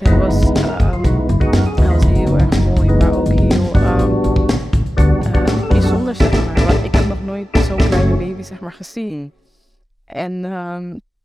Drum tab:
RD |----------------|----------------|----------------|----------------|
HH |x-x-x-xxx-xxxxo-|xxxxx-xxxxxxxxox|x-x-x-xxx-xxxxo-|----------------|
SD |----o-------o---|----o-------oo--|----o-------o---|--oo-oo-o----o-o|
BD |o--o--o-o--o--o-|o--o--o-o--o--o-|---o--o-o--o--o-|--oo-oo-o----o-o|

RD |b---------------|
HH |----------------|
SD |o---------------|
BD |----------------|